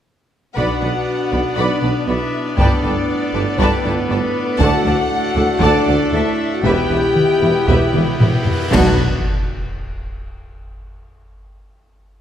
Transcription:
0.55 B1 B2 B3 D4 F#4 B4 D5 F#5 B5, taiko
0.81 B1 B2 B4 D5 F#5 B5
1.32 B1 B2 B4 D5 F#5 B5, taiko
1.56 B1 B2 D4 B4 D5 F#5 B5
1.82 B1 B2 B4 D5 F#5 B5
2.07 B1 B2 E4 B4 D5 E5 F#5 B5
2.46 D4 D5
2.56 G1 G2 A2 B3 D4 A4 B4 D5 G5 A5, taiko
2.82 G1 G2 B4 D5 G5 A5
3.33 G1 G2 B4 D5 G5 A5
3.58 G1 G2 B3 B4 D5 G5 A5, taiko
3.84 G1 G2 B4 D5 G5 A5
4.09 G1 G2 B3 B4 D5 G5 A5
4.59 D2 A3 D4 F#4 A4 D5 F#5 A5, taiko
4.85 D2 A4 D5 F#5 A5
5.36 D2 A4 D5 F#5 A5
5.60 D2 D4 A4 D5 F#5 A5, taiko
5.87 D2 A4 D5 F#5 A5
6.12 D2 E4 A4 D5 E5 F#5 A5
6.52 F#4 F#5
6.63 E1 E2 B2 B3 E4 G4 B4 E5 G5, taiko, cymbal swell
6.89 E1 E2 G4 B4 E5
7.16 taiko mid
7.42 E1 E2 G4 B4 E5
7.67 E1 E2 G4 B4 E5, taiko
7.94 E1 E2 G4 B4 E5, taiko mid
8.20 E1 E2 G4 B4 E5, taiko low-mid
8.46 taiko low
8.72 B1 B2 F#3 B3 D4 F#4 B4, concert bass drum, taiko, crash, sub drop

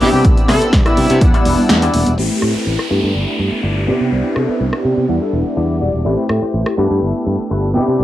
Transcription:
Already playing: E6
0.00 C3 B3 C4 D4 E4 G4 B4 D5 B5, open hi-hat, high conga
0.13 C3 G4, tambourine, low conga
0.25 C2, kick, closed hi-hat, tambourine
0.37 closed hi-hat, tambourine
0.48 C3 E4 A4 B4 E5, cross-stick, snare, open hi-hat, high conga
0.62 muted fingered electric bass stroke, closed hi-hat, tambourine
0.73 C2, muted clean electric guitar stroke, kick, snare, closed hi-hat, tambourine
0.86 E4 B4 D5, cross-stick, closed hi-hat, tambourine, high conga
0.97 C3, open hi-hat, low conga
1.09 C3, muted clean electric guitar stroke, closed hi-hat, tambourine
1.21 E2 G3 B3 D4 E4 F#5, kick, closed hi-hat, tambourine, high conga
1.34 E4 G4 D5, closed hi-hat, tambourine
1.45 E1, open hi-hat, low conga
1.58 muted fingered electric bass stroke, tambourine, high conga
1.69 E2, snare, closed hi-hat, tambourine
1.82 E4 G4 D5, closed hi-hat, tambourine
1.94 E1, open hi-hat, high conga
2.07 E1, closed hi-hat, tambourine, low conga
2.18 A1 A3 C4 E4 G4 B4 G5, crash, downlifter
2.42 A2, cross-stick
2.55 C4 G4 B4, muted fingered electric bass stroke
2.67 A1
2.79 cross-stick
2.90 G2 A3 B3 D4 E4 G4 A4 B4 A5 E6
3.04 G2
3.15 G1
3.39 G2
3.52 muted fingered electric bass stroke
3.63 G1 E4 A4 D5
3.87 C3 B3 C4 D4 E4 G4 B4 D5 B5
4.01 C3 G4
4.12 C2
4.36 C3 A4, cross-stick
4.48 E4 B4 E5, muted fingered electric bass stroke
4.61 C2
4.73 cross-stick
4.84 C3, muted clean electric guitar stroke
4.97 C3, muted clean electric guitar stroke
5.08 E2 G3 B3 D4 E4 F#5, muted clean electric guitar stroke
5.22 A4
5.33 E1
5.46 muted fingered electric bass stroke
5.56 E2 E4 G4 D5
5.81 E1 D5
5.94 E1, muted clean electric guitar stroke
6.05 A1 A3 C4 E4 G4 B4 G5
6.29 A2, cross-stick
6.42 C4 G4 C5, muted fingered electric bass stroke
6.54 A1
6.66 cross-stick
6.77 G2 A3 B3 D4 E4 G4 A4 B4 A5 E6
6.91 G2
7.02 G1
7.27 G2
7.39 muted fingered electric bass stroke
7.51 G1 E4 A4 B4
7.74 C3 B3 C4 D4 E4 G4 B4 D5 B5 E6
7.88 C3 G4
7.99 C2

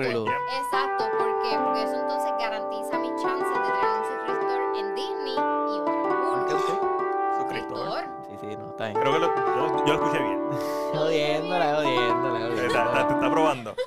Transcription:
0.27 B4
0.73 G4
0.99 A4
1.13 A4
1.19 G4
1.51 D4
1.57 C4
1.66 D4
2.93 E4
3.24 F#4
3.40 G4
3.55 B4
3.68 B4
3.83 A4
4.28 G4
4.33 A4
4.41 G4
5.37 D4
5.87 E4
6.04 G4
6.10 F#4
6.54 G4
6.82 F#4
6.99 G4
8.95 A4
9.12 G4
9.26 A4
9.37 G4
9.47 F#4
9.60 E4
9.74 D4
9.87 E4
10.01 D4
11.85 E4
11.97 F#4
12.09 E4
12.77 D4
12.85 D4
12.93 D4
13.00 D4
13.09 D4
13.16 D4
13.23 D4
13.31 D4
13.37 D4
13.46 D4

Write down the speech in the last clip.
Hulu. Ya. Exacto, ¿por qué? Porque eso entonces garantiza mis chances de tener un suscriptor en Disney y otro en Hulu. ¿Qué? ¿Qué? Suscriptor. Sí, sí, no, está bien. Creo que lo- yo, lo, yo lo escuché bien. Jodiéndola, jodiéndola, jodiéndola. te está probando.